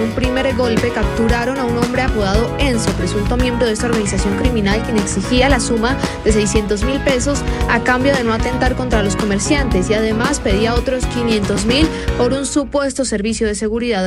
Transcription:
Already playing: G#2 D#3 F#3 G#3 B3 F#4
0.11 closed hi-hat
0.23 D#4 F#4 A#4 B4, kick, closed hi-hat
0.37 closed hi-hat
0.50 F#2, closed hi-hat
0.63 D#4 F#4 A#4 C#5, closed hi-hat
0.76 G#2, snare, clap
0.89 D#4 F#4 A#4 B4, closed hi-hat
1.02 E1 C#3 E3 B3 C#4 E4 F#4 G#4 B4, kick, open hi-hat
1.16 F#1, closed hi-hat
1.29 E1, kick, closed hi-hat
1.43 closed hi-hat
1.55 C#4 F#4 G#4 A#4, closed hi-hat
1.68 G#1, closed hi-hat
1.83 snare, clap
1.94 F#1 C#4 F#4 G#4 B4, closed hi-hat
2.08 kick, open hi-hat
2.21 E1, closed hi-hat
2.34 F#1 E3 F#3 C#4 E4 G#4 B4, kick, closed hi-hat
2.47 closed hi-hat
2.60 E1, kick, closed hi-hat
2.73 C#4 E4 G#4 B4, closed hi-hat
2.87 G#1, snare, clap
3.00 C#4 E4 G#4 C#5, closed hi-hat
3.13 A#1, open hi-hat
3.26 kick, closed hi-hat
3.39 B1 C#3 F#3 A#3 B3 C#4 D#4 F#4 A#4, kick, closed hi-hat
3.53 closed hi-hat
3.66 closed hi-hat
3.79 B1 C#4 D#4 F#4 B4, closed hi-hat
3.93 snare, clap
4.05 B2
4.18 C#4 D#4 F#4 A#4, kick, open hi-hat
4.32 F#2, closed hi-hat
4.45 D#2, kick, closed hi-hat
4.58 closed hi-hat
4.71 B1 C#4 D#4 F#4 A#4, kick, closed hi-hat
4.84 closed hi-hat
4.98 snare, clap
5.10 A#1, closed hi-hat
5.23 A1 G#3 A3 C#4 E4 G#4 B4, closed hi-hat
5.37 G#1, kick, closed hi-hat
5.50 A1, kick, closed hi-hat
5.64 closed hi-hat
5.77 closed hi-hat
5.89 A1 C#4 E4 G#4 B4, closed hi-hat
6.04 snare, clap
6.29 C#2 C#4 E4 G#4 C#5, kick, open hi-hat
6.42 closed hi-hat
6.55 kick, closed hi-hat
6.69 closed hi-hat
6.82 A1 C#4 E4 G#4 C#5, kick, closed hi-hat
6.95 closed hi-hat
7.09 snare, clap
7.21 G#1
7.34 G#1 D#3 F#3 B3 D#4 F#4 A#4, closed hi-hat
7.48 F#1, kick, closed hi-hat
7.61 G#1, kick, closed hi-hat
7.88 closed hi-hat
8.00 G#1 B3 D#4 F#4 A#4, closed hi-hat
8.14 snare, clap
8.26 G#2
8.39 B3 D#4 F#4 A#4, kick, open hi-hat
8.53 C#2, closed hi-hat
8.66 B1, kick, closed hi-hat
8.92 G#1 B3 D#4 F#4 C#5, kick, closed hi-hat
9.05 closed hi-hat
9.20 snare, clap
9.32 F#1
9.45 E1 C#3 E3 B3 C#4 E4 F#4 G#4, closed hi-hat
9.58 F#1, kick, closed hi-hat
9.71 E1, kick, closed hi-hat
9.85 closed hi-hat
9.98 closed hi-hat
10.11 E1 B3 C#4 F#4 B4, closed hi-hat
10.25 snare, clap
10.37 closed hi-hat
10.50 G#1 B3 C#4 F#4 B4, kick, open hi-hat
10.63 closed hi-hat
10.76 kick, closed hi-hat
10.90 closed hi-hat
11.02 F#1 B3 C#4 F#4 G#4, kick, closed hi-hat
11.16 closed hi-hat
11.30 snare
11.42 E1, snare
11.55 G#1, snare
11.68 A#1 B3 C#4 F#4 A#4, snare
11.82 B1 C#3 F#3 A#3 B3 C#4 D#4 F#4 A#4, kick, snare
12.08 B1 C#4 D#4 F#4 A#4, kick, crash

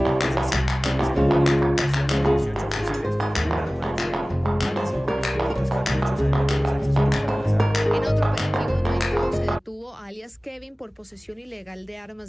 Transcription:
Already playing: C3 G3 C4 E4 G4
0.06 C2
0.21 C4 E4 G4, clap
0.37 clap
0.52 C2, muted nylon-string guitar stroke, clap
0.68 clap
0.84 G3 C4 E4 G4, clap
1.00 C4 E4 G4, clap
1.15 C#2 C#3 F3 G#3 C#4 F4
1.33 C#2
1.47 G#3 C#4 F4, clap
1.78 C#2, muted nylon-string guitar stroke, clap
1.94 clap
2.09 F3 G#3 C#4 F4, clap
2.25 G#3 C#4 F4 G#4, clap
2.41 G#1 G#2
2.56 D#3 G4
2.72 clap
2.82 F4
2.88 clap
2.94 G#4
3.04 G#1 C5
3.20 D#3 A#4
3.36 D#2 G#2 G#4, clap
3.51 G2
3.67 F1 F2 G4
3.83 G#3
3.98 F4, clap
4.14 C4, clap
4.30 F1 C4
4.45 G#3, clap
4.61 G2 C4, clap
4.76 C5, clap
4.92 C2 C3 G3 E4
5.08 G3 A#4, clap
5.24 clap
5.34 G#4
5.40 clap
5.45 G#4 A#4
5.50 A#4
5.55 C2 C#5
5.71 G3 C5
5.86 C2 A#2 A#4, clap
6.03 C3
6.18 C#2 C#3 G#4
6.34 G#3
6.49 G4, clap
6.65 clap
6.82 C#2 C#4
6.97 G#3
7.12 G#1 C#4, clap
7.28 C5
7.44 G#1 G#2 D#3 C4 D#4
7.60 D#3 A#4
7.75 C4, clap
7.86 G#4
7.91 D#4, clap
7.97 C5
8.07 G#1 D#5
8.23 D#3
8.38 G1 C4, clap
8.54 C5, clap
8.61 A#4
8.68 F1 F2 C5
8.85 C4 A#4
9.01 F4, clap
9.12 G#4
9.17 F4, clap
9.23 C5
9.33 F1 D#5
9.49 C4

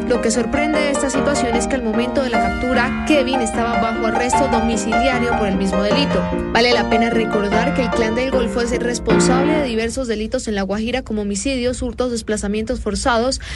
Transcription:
Already playing: G3 A#3 D#4 D#5
0.14 C5 D#5
0.34 A#2
0.55 D5 F5
0.73 G3 A#3 D#4 C5 D#5
0.95 A#4 D5
1.14 D#2 G3 A#4 D#5
1.35 D5 F5
1.53 G3 A#3 D#4 D#5 G5
1.93 A#2 A#4 D#5
2.34 G3 A#3 D#4 D5 F5
2.74 D2
3.14 A#3 D4 F4
3.33 D#5 G5
3.54 D2
3.73 D5 F5
3.94 A#3 D4 F4
4.15 D#5 G5
4.32 D#2 F5 A5
4.53 D#5 G5
4.72 G3 C4 D#4
4.92 D5 F5
5.12 D#2
5.32 D#5 G5
5.53 G3 C4 D#4
5.73 C5 D#5
5.91 F2 A#4 D5
6.11 C5 D#5
6.32 F3 A#3 D4
6.72 A#2 A#4 D5
6.91 D5 F5
7.12 F3 A#3 D4
7.33 A#4 D5
7.52 F2 A3 C5 F5
7.92 F3 A3 D#4 A#4 D5
8.32 C2 A4 C5
8.72 F3 A3 D#4
9.10 A#1 F2 F3 A#3 D4 F4 A#4

